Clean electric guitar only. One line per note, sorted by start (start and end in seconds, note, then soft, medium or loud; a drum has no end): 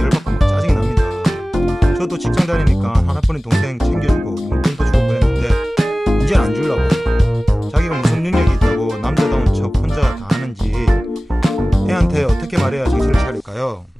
0.00 0.11 F4 medium
0.00 0.11 A4 medium
0.00 0.12 C5 medium
0.12 muted clean electric guitar stroke soft
0.26 0.39 F4 medium
0.26 0.40 A4 medium
0.26 0.41 C5 medium
0.54 muted clean electric guitar stroke soft
0.69 muted clean electric guitar stroke soft
0.83 muted clean electric guitar stroke soft
0.97 1.15 F4 medium
0.97 1.11 A4 medium
0.97 1.10 C5 medium
1.11 muted clean electric guitar stroke medium
1.25 1.44 F4 medium
1.25 1.39 A4 medium
1.25 1.39 D5 loud
1.40 muted clean electric guitar stroke soft
1.54 muted clean electric guitar stroke soft
1.68 1.81 F4 medium
1.68 1.82 A4 medium
1.68 1.82 D5 medium
1.82 2.00 F4 medium
1.82 1.96 A4 medium
1.82 1.95 C5 medium
1.96 muted clean electric guitar stroke medium
2.10 muted clean electric guitar stroke soft
2.24 2.37 F4 medium
2.24 2.38 A4 medium
2.24 2.38 C5 medium
2.52 2.65 F4 medium
2.52 2.66 A4 medium
2.52 2.66 C5 medium
2.66 muted clean electric guitar stroke soft
2.81 muted clean electric guitar stroke soft
2.95 muted clean electric guitar stroke soft
3.09 muted clean electric guitar stroke soft
3.38 muted clean electric guitar stroke soft
3.52 3.70 F4 medium
3.52 3.66 A4 medium
3.52 3.65 D5 loud
3.66 muted clean electric guitar stroke soft
3.80 muted clean electric guitar stroke soft
3.94 4.08 F4 medium
3.94 4.09 A4 medium
3.94 4.09 D5 medium
4.08 4.27 D#4 medium
4.08 4.23 G#4 medium
4.08 4.21 C5 medium
4.23 muted clean electric guitar stroke soft
4.36 muted clean electric guitar stroke soft
4.51 4.64 D#4 medium
4.51 4.65 G#4 medium
4.51 4.65 C5 medium
4.79 4.92 D#4 medium
4.79 4.93 G#4 medium
4.79 4.93 C5 medium
4.93 muted clean electric guitar stroke soft
5.07 muted clean electric guitar stroke soft
5.21 muted clean electric guitar stroke soft
5.35 muted clean electric guitar stroke medium
5.49 5.68 D#4 medium
5.49 5.63 G#4 medium
5.49 5.62 C5 loud
5.63 muted clean electric guitar stroke medium
5.78 5.96 D#4 medium
5.78 5.92 G#4 medium
5.78 5.92 D5 medium
5.92 muted clean electric guitar stroke soft
6.06 muted clean electric guitar stroke soft
6.20 6.33 D#4 soft
6.20 6.34 G#4 soft
6.20 6.35 D5 medium
6.34 6.53 D#4 medium
6.34 6.49 G#4 loud
6.34 6.48 C5 loud
6.49 muted clean electric guitar stroke medium
6.63 muted clean electric guitar stroke soft
6.77 6.90 D#4 medium
6.77 6.91 G#4 medium
6.77 6.91 C5 medium
6.91 muted clean electric guitar stroke soft
7.05 7.18 D#4 medium
7.05 7.19 G#4 medium
7.05 7.20 C5 medium
7.20 muted clean electric guitar stroke soft
7.34 muted clean electric guitar stroke soft
7.48 muted clean electric guitar stroke soft
7.62 muted clean electric guitar stroke soft
7.76 7.95 D#4 medium
7.76 7.90 G#4 medium
7.76 7.89 C5 medium
7.90 muted clean electric guitar stroke soft
8.04 8.23 D#4 medium
8.04 8.18 G#4 loud
8.04 8.18 D5 medium
8.19 muted clean electric guitar stroke soft
8.32 muted clean electric guitar stroke soft
8.47 8.60 D#4 soft
8.47 8.61 G#4 medium
8.47 8.61 D5 medium
8.61 8.80 A#3 medium
8.61 8.75 F4 medium
8.61 8.74 A4 medium
8.75 muted clean electric guitar stroke soft
8.89 muted clean electric guitar stroke soft
9.03 9.16 A#3 medium
9.03 9.17 F4 medium
9.03 9.18 A4 medium
9.17 muted clean electric guitar stroke soft
9.31 9.44 A#3 medium
9.31 9.45 F4 medium
9.31 9.46 A4 medium
9.46 muted clean electric guitar stroke soft
9.60 muted clean electric guitar stroke soft
9.74 muted clean electric guitar stroke soft
9.88 muted clean electric guitar stroke soft
10.02 10.21 A#3 medium
10.02 10.16 F4 medium
10.02 10.15 A4 medium
10.16 muted clean electric guitar stroke soft
10.30 10.49 A#3 medium
10.30 10.45 F4 medium
10.30 10.44 A#4 medium
10.45 muted clean electric guitar stroke soft
10.59 muted clean electric guitar stroke soft
10.73 10.86 A#3 soft
10.73 10.87 F4 soft
10.73 10.88 A#4 medium
10.87 11.06 A#3 medium
10.87 11.01 F4 medium
10.87 11.00 A4 loud
11.01 muted clean electric guitar stroke soft
11.16 muted clean electric guitar stroke soft
11.30 11.43 A#3 soft
11.30 11.43 F4 medium
11.30 11.44 A4 medium
11.58 11.71 A#3 medium
11.58 11.71 F4 medium
11.58 11.72 A4 medium
11.72 muted clean electric guitar stroke soft
11.86 muted clean electric guitar stroke soft
12.00 muted clean electric guitar stroke soft
12.15 muted clean electric guitar stroke soft
12.28 12.47 A#3 medium
12.28 12.43 F4 medium
12.28 12.41 A4 medium
12.43 muted clean electric guitar stroke soft
12.57 12.76 A#3 medium
12.57 12.71 F4 medium
12.57 12.71 A#4 medium
12.71 muted clean electric guitar stroke soft
12.85 muted clean electric guitar stroke soft
12.99 13.12 D#4 medium
12.99 13.13 A#4 medium
12.99 13.14 D#5 medium
13.13 13.32 D#4 medium
13.13 13.28 A#4 medium
13.13 13.26 D5 medium
13.28 muted clean electric guitar stroke medium